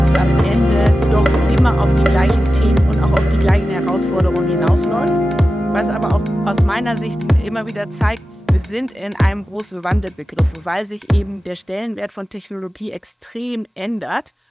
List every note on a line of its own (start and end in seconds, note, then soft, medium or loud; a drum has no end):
0.00 3.47 C2 medium
0.00 7.25 D#3 medium
0.00 3.45 A#3 medium
0.00 5.35 C4 medium
0.00 3.50 F4 medium
0.00 3.44 G4 medium
0.00 3.50 F5 medium
0.07 closed hi-hat medium
0.15 cross-stick loud
0.39 kick medium
0.39 low bongo medium
0.54 closed hi-hat medium
0.86 kick loud
1.02 closed hi-hat medium
1.02 low bongo soft
1.26 cross-stick loud
1.26 closed hi-hat soft
1.34 low bongo medium
1.50 closed hi-hat medium
1.58 kick loud
1.97 closed hi-hat medium
2.06 cross-stick loud
2.22 closed hi-hat soft
2.29 kick medium
2.29 low bongo medium
2.46 closed hi-hat soft
2.77 kick loud
2.93 closed hi-hat medium
3.17 cross-stick loud
3.17 closed hi-hat soft
3.17 low bongo soft
3.41 closed hi-hat soft
3.48 7.26 C2 medium
3.48 7.26 G#3 medium
3.48 7.26 F4 medium
3.48 kick loud
3.88 closed hi-hat soft
4.20 kick medium
4.36 closed hi-hat soft
4.67 kick loud
4.84 closed hi-hat medium
5.08 closed hi-hat soft
5.31 closed hi-hat medium
5.39 7.28 A#3 medium
5.39 kick loud
5.78 closed hi-hat soft
6.02 closed hi-hat soft
6.10 kick medium
6.26 closed hi-hat soft
6.58 kick medium
6.73 closed hi-hat soft
6.97 closed hi-hat soft
7.21 closed hi-hat soft
7.30 kick loud
7.69 closed hi-hat soft
8.01 kick medium
8.17 closed hi-hat soft
8.49 kick medium
8.64 closed hi-hat soft
8.88 closed hi-hat soft
9.12 closed hi-hat soft
9.20 kick loud
9.60 closed hi-hat medium
9.83 closed hi-hat soft
9.91 kick medium
10.07 closed hi-hat medium
10.39 kick medium
10.39 closed hi-hat soft
10.55 closed hi-hat medium
10.78 closed hi-hat soft
11.02 closed hi-hat soft
11.10 kick medium